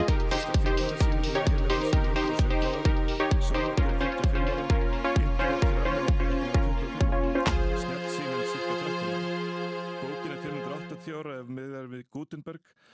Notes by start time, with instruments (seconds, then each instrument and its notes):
0.08 string section D#3 D#4 G4 A#4, supersaw synth D#4 G4 A#4, kick, closed hi-hat
0.20 closed hi-hat
0.31 supersaw synth D#4 G4 C5, open hi-hat
0.43 closed hi-hat
0.54 kick, closed hi-hat
0.66 supersaw synth D#4 G4 C5, closed hi-hat
0.77 open hi-hat
0.89 closed hi-hat
1.00 supersaw synth D#4 G4 A#4, kick, closed hi-hat
1.12 closed hi-hat
1.24 open hi-hat
1.35 supersaw synth D#4 G4 C#5, closed hi-hat
1.47 kick, closed hi-hat
1.58 closed hi-hat
1.70 supersaw synth D#4 G4 C5, open hi-hat
1.81 closed hi-hat
1.93 supersaw synth D#4 G4 A#4, kick, closed hi-hat
2.04 closed hi-hat
2.16 supersaw synth D#4 G4 C5, open hi-hat
2.27 closed hi-hat
2.39 kick, closed hi-hat
2.50 supersaw synth D#4 G4 C5, closed hi-hat
2.62 open hi-hat
2.74 closed hi-hat
2.85 supersaw synth D#4 G4 A#4, kick, closed hi-hat
2.97 closed hi-hat
3.08 open hi-hat
3.20 supersaw synth D#4 G4 C#5, closed hi-hat
3.31 kick, closed hi-hat
3.43 closed hi-hat
3.54 supersaw synth D#4 G4 C5, open hi-hat
3.66 closed hi-hat
3.77 string section A#3 C#4 F4, supersaw synth C#4 F4 A#4, kick, closed hi-hat
3.89 closed hi-hat
4.01 supersaw synth C#4 F4 C5, open hi-hat
4.12 closed hi-hat
4.24 kick, closed hi-hat
4.35 supersaw synth C#4 F4 C5, closed hi-hat
4.47 open hi-hat
4.58 closed hi-hat
4.70 supersaw synth C#4 F4 A#4, kick, closed hi-hat
4.81 closed hi-hat
4.93 open hi-hat
5.04 supersaw synth C#4 F4 C#5, closed hi-hat
5.16 kick, closed hi-hat
5.28 closed hi-hat
5.39 supersaw synth C#4 F4 C5, open hi-hat
5.51 closed hi-hat
5.62 supersaw synth C#4 F4 A#4, kick, closed hi-hat
5.74 closed hi-hat
5.85 supersaw synth C#4 F4 C5, open hi-hat
5.97 closed hi-hat
6.08 kick, closed hi-hat
6.20 supersaw synth C#4 F4 C5, closed hi-hat
6.31 open hi-hat
6.43 closed hi-hat
6.54 supersaw synth C#4 F4 A#4, kick, closed hi-hat
6.66 closed hi-hat
6.78 open hi-hat
6.89 closed hi-hat
7.01 supersaw synth C#4 F4 C#5, kick, closed hi-hat
7.12 supersaw synth C#4 F4 C#5, closed hi-hat
7.24 open hi-hat
7.35 supersaw synth C#4 F4 C5, closed hi-hat
7.47 string section F3 F4 G#4 C5, supersaw synth F4 G#4 C5, kick, clap, floor tom